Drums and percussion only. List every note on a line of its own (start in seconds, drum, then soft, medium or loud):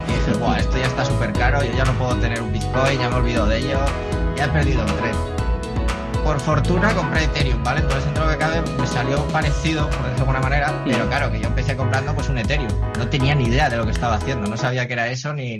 0.09 kick loud
0.09 closed hi-hat medium
0.34 closed hi-hat medium
0.59 kick loud
0.59 closed hi-hat medium
0.84 clap loud
0.84 closed hi-hat medium
1.10 open hi-hat medium
1.35 kick loud
1.35 closed hi-hat medium
1.60 closed hi-hat medium
1.73 kick medium
1.85 clap loud
1.85 closed hi-hat loud
2.11 kick loud
2.11 closed hi-hat medium
2.36 closed hi-hat medium
2.61 closed hi-hat medium
2.86 clap loud
2.86 closed hi-hat medium
3.12 kick loud
3.12 open hi-hat medium
3.37 kick loud
3.37 closed hi-hat medium
3.62 closed hi-hat medium
3.75 kick medium
3.87 clap loud
3.87 closed hi-hat loud
4.12 kick loud
4.12 closed hi-hat medium
4.38 closed hi-hat loud
4.62 kick loud
4.62 closed hi-hat medium
4.88 clap loud
4.88 closed hi-hat medium
5.13 open hi-hat medium
5.38 kick loud
5.38 closed hi-hat medium
5.63 closed hi-hat medium
5.76 kick medium
5.89 clap loud
5.89 closed hi-hat loud
6.14 kick loud
6.14 closed hi-hat medium
6.39 closed hi-hat loud
6.65 closed hi-hat medium
6.90 clap loud
6.90 closed hi-hat medium
7.15 kick medium
7.15 open hi-hat medium
7.40 kick loud
7.40 closed hi-hat medium
7.65 closed hi-hat medium
7.78 kick medium
7.91 clap loud
7.91 closed hi-hat loud
8.16 kick loud
8.16 closed hi-hat medium
8.41 snare medium
8.41 closed hi-hat loud
8.66 snare medium
8.66 closed hi-hat medium
8.79 snare medium
8.91 snare medium
8.91 closed hi-hat medium
9.17 snare loud
9.17 open hi-hat medium
9.29 snare loud
9.42 kick loud
9.42 closed hi-hat medium
9.42 crash loud
9.67 closed hi-hat medium
9.80 kick medium
9.92 clap loud
9.92 closed hi-hat loud
10.17 kick loud
10.17 closed hi-hat medium
10.43 kick loud
10.43 closed hi-hat medium
10.68 closed hi-hat medium
10.93 clap medium
10.93 closed hi-hat medium
11.18 closed hi-hat medium
11.43 kick loud
11.43 closed hi-hat medium
11.69 closed hi-hat medium
11.94 finger snap loud
11.94 closed hi-hat loud
12.19 kick medium
12.19 closed hi-hat medium
12.44 kick loud
12.44 closed hi-hat medium
12.69 kick medium
12.69 closed hi-hat medium
12.95 finger snap loud
12.95 closed hi-hat medium
13.20 closed hi-hat medium
13.45 kick loud
13.45 closed hi-hat medium
13.70 closed hi-hat medium
13.83 kick medium
13.95 finger snap loud
13.95 closed hi-hat loud
14.21 closed hi-hat medium
14.46 closed hi-hat medium